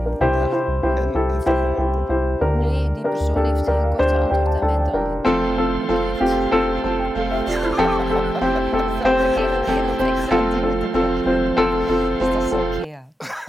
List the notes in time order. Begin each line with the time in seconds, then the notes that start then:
Already playing: A#1 D4 F4 G4 A4 A#4 C5 D5 F5
0.06 D4 A#4
0.20 C2 C3 E4 G4 C5
0.52 E4 G4 C5
0.68 C2
0.83 C2 E4 G4 C5
1.15 C2 E4 G4 A4
1.46 C2 E4 G4 C5
1.78 C2 E4 G4 C5
2.09 C2 E4 G4 C5
2.41 D2 D3 D4 G4 A#4
3.04 D4 G4 A#4
3.20 D2
3.35 D2 D4 G4 A4
3.67 D2 D4 G4 A#4 D5
3.83 F5
3.99 D2 D4 G4 C5 G5
4.15 F5
4.30 D2 D4 G4 C5 G5
4.47 A5
4.62 D2 D4 G4 A4 A5
4.78 G5
4.93 E1 D4 G4 A#4 A#5
5.24 F1 F3 A3 C4 F4 A4 C5 F5 C6
5.57 C4 F4 A4
5.89 F1 A3 C4 F4 A4
6.20 F1 C4 F4 G4
6.51 F1 C4 F4 A4
6.84 F1 C4 F4 A4 C5 A5
6.99 G5
7.15 F1 A3 C4 F4 A4 F5
7.31 G4 E5
7.47 E1 C4 F4 A4 D5
7.63 E4 C5
7.78 F1 F3 A3 C4 E4 G4 A4 E5 G5
8.10 C4 G4 A4
8.41 F1 A3 C4 E4 G4 C5
8.73 F1 C4 G4 A4
9.04 F1 C4 G4 C5
9.36 F1 C4 E4 G4 A4
9.67 F1 A3 C4 E4 G4 A4
9.99 E1 C4 E4 G4 C5
10.30 F1 F3 A3 C4 F4 A4 C5 F5
10.62 C4 F4 A4
10.94 F1 A3 C4 F4 A4
11.26 F1 C4 F4 C5
11.57 F1 C4 F4 A4
11.89 F1 C4 F4 A4
12.20 F1 A3 C4 F4 A4 C5
12.51 E1 C4 F4 A4